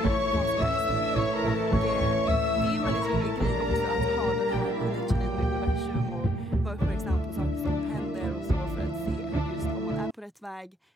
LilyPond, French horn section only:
\new Staff \with { instrumentName = "French horn section" } { \time 3/4 \key d \minor \tempo 4 = 107 cis''4 e''4 \tuplet 3/2 { cis''8 bes'8 a'8 } | cis''4 e''4 \tuplet 3/2 { cis''8 bes'8 a'8 } | bes'2 \tuplet 3/2 { g'8 e'8 f'8 } | g'2 r4 |
a4 d'4 \tuplet 3/2 { bes8 a8 g8 } | f2 a4 | }